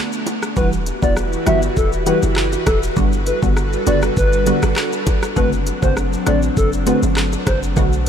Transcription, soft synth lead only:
0, 0, Header, 1, 2, 480
1, 0, Start_track
1, 0, Key_signature, 1, "minor"
1, 0, Tempo, 600000
1, 454, Time_signature, 4, 2, 24, 8
1, 6466, End_track
2, 0, Start_track
2, 0, Title_t, "Soft synth lead"
2, 0, Program_c, 0, 80
2, 453, Note_on_c, 0, 71, 105
2, 560, Note_off_c, 0, 71, 0
2, 821, Note_on_c, 0, 74, 85
2, 916, Note_off_c, 0, 74, 0
2, 1174, Note_on_c, 0, 76, 73
2, 1280, Note_off_c, 0, 76, 0
2, 1415, Note_on_c, 0, 69, 87
2, 1521, Note_off_c, 0, 69, 0
2, 1655, Note_on_c, 0, 71, 87
2, 1761, Note_off_c, 0, 71, 0
2, 2134, Note_on_c, 0, 69, 83
2, 2240, Note_off_c, 0, 69, 0
2, 2614, Note_on_c, 0, 71, 86
2, 2720, Note_off_c, 0, 71, 0
2, 3095, Note_on_c, 0, 74, 80
2, 3201, Note_off_c, 0, 74, 0
2, 3337, Note_on_c, 0, 71, 112
2, 3681, Note_off_c, 0, 71, 0
2, 4295, Note_on_c, 0, 71, 106
2, 4401, Note_off_c, 0, 71, 0
2, 4663, Note_on_c, 0, 72, 83
2, 4756, Note_off_c, 0, 72, 0
2, 5016, Note_on_c, 0, 74, 75
2, 5121, Note_off_c, 0, 74, 0
2, 5257, Note_on_c, 0, 69, 84
2, 5362, Note_off_c, 0, 69, 0
2, 5498, Note_on_c, 0, 71, 83
2, 5603, Note_off_c, 0, 71, 0
2, 5976, Note_on_c, 0, 72, 84
2, 6081, Note_off_c, 0, 72, 0
2, 6466, End_track
0, 0, End_of_file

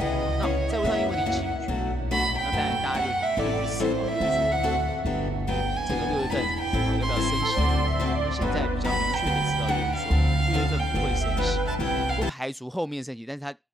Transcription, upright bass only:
0, 0, Header, 1, 2, 480
1, 0, Start_track
1, 0, Key_signature, 1, "major"
1, 0, Tempo, 421053
1, 5, Time_signature, 4, 2, 24, 8
1, 14016, End_track
2, 0, Start_track
2, 0, Title_t, "Upright bass"
2, 0, Program_c, 0, 32
2, 0, Note_on_c, 0, 37, 76
2, 767, Note_off_c, 0, 37, 0
2, 953, Note_on_c, 0, 42, 79
2, 1724, Note_off_c, 0, 42, 0
2, 1916, Note_on_c, 0, 35, 84
2, 2685, Note_off_c, 0, 35, 0
2, 2875, Note_on_c, 0, 42, 73
2, 3644, Note_off_c, 0, 42, 0
2, 3843, Note_on_c, 0, 33, 83
2, 4609, Note_off_c, 0, 33, 0
2, 4791, Note_on_c, 0, 38, 78
2, 5561, Note_off_c, 0, 38, 0
2, 5752, Note_on_c, 0, 31, 78
2, 6522, Note_off_c, 0, 31, 0
2, 6720, Note_on_c, 0, 28, 74
2, 7486, Note_off_c, 0, 28, 0
2, 7673, Note_on_c, 0, 33, 81
2, 8443, Note_off_c, 0, 33, 0
2, 8630, Note_on_c, 0, 38, 74
2, 9401, Note_off_c, 0, 38, 0
2, 9587, Note_on_c, 0, 31, 85
2, 10360, Note_off_c, 0, 31, 0
2, 10547, Note_on_c, 0, 38, 75
2, 11321, Note_off_c, 0, 38, 0
2, 11517, Note_on_c, 0, 38, 79
2, 12287, Note_off_c, 0, 38, 0
2, 12475, Note_on_c, 0, 31, 84
2, 13248, Note_off_c, 0, 31, 0
2, 13440, Note_on_c, 0, 36, 86
2, 14016, Note_off_c, 0, 36, 0
2, 14016, End_track
0, 0, End_of_file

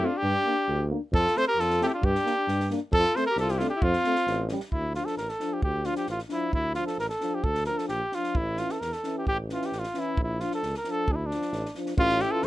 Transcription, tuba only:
0, 0, Header, 1, 2, 480
1, 0, Start_track
1, 0, Key_signature, -1, "major"
1, 0, Tempo, 449775
1, 233, Time_signature, 2, 2, 24, 8
1, 5032, Key_signature, -1, "minor"
1, 5033, Tempo, 453858
1, 13232, End_track
2, 0, Start_track
2, 0, Title_t, "Tuba"
2, 0, Program_c, 0, 58
2, 244, Note_on_c, 0, 43, 102
2, 373, Note_off_c, 0, 43, 0
2, 726, Note_on_c, 0, 38, 94
2, 986, Note_off_c, 0, 38, 0
2, 1200, Note_on_c, 0, 41, 102
2, 1329, Note_off_c, 0, 41, 0
2, 1673, Note_on_c, 0, 41, 81
2, 1936, Note_off_c, 0, 41, 0
2, 2164, Note_on_c, 0, 43, 112
2, 2292, Note_off_c, 0, 43, 0
2, 2643, Note_on_c, 0, 43, 87
2, 2903, Note_off_c, 0, 43, 0
2, 3112, Note_on_c, 0, 41, 100
2, 3243, Note_off_c, 0, 41, 0
2, 3588, Note_on_c, 0, 36, 97
2, 3852, Note_off_c, 0, 36, 0
2, 4085, Note_on_c, 0, 41, 103
2, 4213, Note_off_c, 0, 41, 0
2, 4554, Note_on_c, 0, 33, 91
2, 4818, Note_off_c, 0, 33, 0
2, 5051, Note_on_c, 0, 38, 70
2, 5309, Note_off_c, 0, 38, 0
2, 5517, Note_on_c, 0, 33, 60
2, 5647, Note_off_c, 0, 33, 0
2, 5992, Note_on_c, 0, 38, 77
2, 6256, Note_off_c, 0, 38, 0
2, 6470, Note_on_c, 0, 33, 64
2, 6602, Note_off_c, 0, 33, 0
2, 6944, Note_on_c, 0, 38, 68
2, 7210, Note_off_c, 0, 38, 0
2, 7428, Note_on_c, 0, 33, 57
2, 7561, Note_off_c, 0, 33, 0
2, 7906, Note_on_c, 0, 38, 75
2, 8172, Note_off_c, 0, 38, 0
2, 8395, Note_on_c, 0, 34, 70
2, 8527, Note_off_c, 0, 34, 0
2, 8883, Note_on_c, 0, 33, 79
2, 9145, Note_off_c, 0, 33, 0
2, 9361, Note_on_c, 0, 40, 66
2, 9492, Note_off_c, 0, 40, 0
2, 9848, Note_on_c, 0, 33, 69
2, 10109, Note_off_c, 0, 33, 0
2, 10330, Note_on_c, 0, 33, 69
2, 10458, Note_off_c, 0, 33, 0
2, 10805, Note_on_c, 0, 34, 77
2, 11066, Note_off_c, 0, 34, 0
2, 11289, Note_on_c, 0, 37, 78
2, 11417, Note_off_c, 0, 37, 0
2, 11751, Note_on_c, 0, 38, 72
2, 12016, Note_off_c, 0, 38, 0
2, 12227, Note_on_c, 0, 33, 79
2, 12361, Note_off_c, 0, 33, 0
2, 12708, Note_on_c, 0, 33, 105
2, 12972, Note_off_c, 0, 33, 0
2, 13192, Note_on_c, 0, 40, 93
2, 13232, Note_off_c, 0, 40, 0
2, 13232, End_track
0, 0, End_of_file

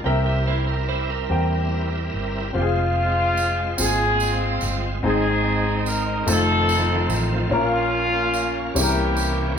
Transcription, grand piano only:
0, 0, Header, 1, 2, 480
1, 0, Start_track
1, 0, Key_signature, -4, "minor"
1, 0, Tempo, 827586
1, 29, Time_signature, 6, 3, 24, 8
1, 5557, End_track
2, 0, Start_track
2, 0, Title_t, "Grand piano"
2, 0, Program_c, 0, 0
2, 0, Control_c, 0, 64, 127
2, 23, Note_on_c, 0, 60, 79
2, 30, Note_on_c, 0, 48, 61
2, 30, Note_on_c, 0, 67, 69
2, 31, Note_on_c, 0, 70, 77
2, 36, Control_c, 0, 64, 0
2, 39, Note_on_c, 0, 76, 86
2, 122, Control_c, 0, 64, 127
2, 641, Note_off_c, 0, 60, 0
2, 645, Note_off_c, 0, 67, 0
2, 645, Note_off_c, 0, 70, 0
2, 649, Note_off_c, 0, 76, 0
2, 731, Note_off_c, 0, 48, 0
2, 751, Note_on_c, 0, 60, 69
2, 753, Note_on_c, 0, 67, 58
2, 759, Note_on_c, 0, 70, 57
2, 763, Note_on_c, 0, 79, 76
2, 1366, Note_off_c, 0, 60, 0
2, 1367, Note_off_c, 0, 67, 0
2, 1370, Note_off_c, 0, 70, 0
2, 1372, Note_off_c, 0, 79, 0
2, 1469, Note_on_c, 0, 60, 73
2, 1477, Note_on_c, 0, 65, 76
2, 1481, Note_on_c, 0, 67, 68
2, 1484, Control_c, 0, 64, 0
2, 1516, Note_off_c, 0, 67, 0
2, 1520, Note_on_c, 0, 68, 92
2, 1581, Control_c, 0, 64, 127
2, 2085, Note_off_c, 0, 60, 0
2, 2089, Note_off_c, 0, 65, 0
2, 2111, Note_off_c, 0, 68, 0
2, 2189, Note_on_c, 0, 60, 69
2, 2197, Note_on_c, 0, 65, 65
2, 2202, Note_on_c, 0, 68, 74
2, 2805, Note_off_c, 0, 60, 0
2, 2809, Note_off_c, 0, 65, 0
2, 2812, Note_off_c, 0, 68, 0
2, 2917, Note_on_c, 0, 60, 88
2, 2923, Note_on_c, 0, 63, 76
2, 2924, Note_on_c, 0, 44, 60
2, 2925, Control_c, 0, 64, 0
2, 2930, Note_on_c, 0, 68, 84
2, 3013, Control_c, 0, 64, 127
2, 3528, Note_off_c, 0, 60, 0
2, 3531, Note_off_c, 0, 63, 0
2, 3535, Note_off_c, 0, 68, 0
2, 3617, Note_off_c, 0, 44, 0
2, 3632, Note_on_c, 0, 57, 72
2, 3635, Note_on_c, 0, 60, 67
2, 3637, Note_on_c, 0, 63, 64
2, 3642, Note_on_c, 0, 65, 67
2, 3644, Note_on_c, 0, 72, 78
2, 3645, Control_c, 0, 64, 0
2, 3754, Control_c, 0, 64, 127
2, 4245, Note_off_c, 0, 57, 0
2, 4246, Note_off_c, 0, 60, 0
2, 4247, Note_off_c, 0, 63, 0
2, 4250, Note_off_c, 0, 65, 0
2, 4251, Note_off_c, 0, 72, 0
2, 4356, Note_on_c, 0, 61, 80
2, 4362, Note_on_c, 0, 46, 68
2, 4363, Note_on_c, 0, 65, 70
2, 4364, Control_c, 0, 64, 0
2, 4370, Note_on_c, 0, 70, 93
2, 4481, Control_c, 0, 64, 127
2, 4965, Note_off_c, 0, 61, 0
2, 4969, Note_off_c, 0, 65, 0
2, 4972, Note_off_c, 0, 70, 0
2, 5053, Note_off_c, 0, 46, 0
2, 5072, Note_on_c, 0, 55, 72
2, 5075, Note_on_c, 0, 60, 69
2, 5079, Note_on_c, 0, 48, 67
2, 5079, Note_on_c, 0, 61, 73
2, 5080, Control_c, 0, 64, 0
2, 5083, Note_on_c, 0, 64, 64
2, 5085, Note_on_c, 0, 68, 60
2, 5117, Note_off_c, 0, 68, 0
2, 5122, Note_on_c, 0, 70, 81
2, 5179, Control_c, 0, 64, 127
2, 5557, Note_off_c, 0, 48, 0
2, 5557, Note_off_c, 0, 55, 0
2, 5557, Note_off_c, 0, 60, 0
2, 5557, Note_off_c, 0, 61, 0
2, 5557, Note_off_c, 0, 64, 0
2, 5557, Note_off_c, 0, 70, 0
2, 5557, End_track
0, 0, End_of_file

